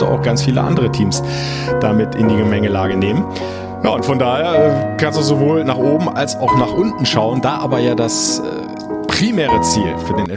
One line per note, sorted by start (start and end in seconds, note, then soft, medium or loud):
0.00 2.22 C#2 medium
0.00 1.69 A#4 medium
0.57 1.10 B3 soft
0.57 1.10 F4 soft
1.14 1.66 C#4 soft
1.14 1.66 F4 soft
1.68 2.22 B3 soft
1.68 2.22 F4 soft
1.68 2.25 B4 medium
2.23 4.52 F#2 medium
2.23 3.39 A#4 medium
2.83 3.37 A#3 soft
2.83 3.37 F#4 soft
3.41 3.94 C#4 soft
3.41 3.95 F#4 soft
3.98 4.51 A#3 soft
3.98 4.52 F#4 soft
4.54 7.10 G#2 medium
4.54 6.50 D#5 medium
5.14 5.77 G#3 soft
5.14 5.77 D#4 soft
5.81 6.47 B3 soft
5.81 6.47 D#4 soft
6.48 7.09 G#3 soft
6.48 7.10 D#4 soft
6.48 9.50 B5 medium
7.13 8.05 D#3 soft
7.71 8.25 G#3 soft
7.71 8.25 D#4 soft
8.28 8.85 B3 soft
8.28 8.85 D#4 soft
8.90 9.48 G#3 soft
8.90 9.48 D#4 soft
9.49 10.26 E2 medium
9.49 10.26 A#5 medium
10.13 10.26 G#3 soft
10.13 10.26 C#4 medium